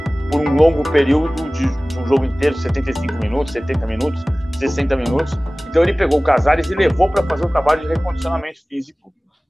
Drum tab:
HH |--x---x---x---x-|--x---x---x---x-|--x---x---x---x-|--x---x---x---x-|
SD |-------r--------|-------r--------|-------r--------|-------r--------|
BD |o---o---o---o---|o---o---o---o---|o---o---o---o---|o---o---o---o---|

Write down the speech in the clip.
por um longo período de, de, um jogo inteiro, 75 minutos, 70 minutos, 60 minutos. Então ele pegou o Casares e levou para fazer um trabalho de recondicionamento físico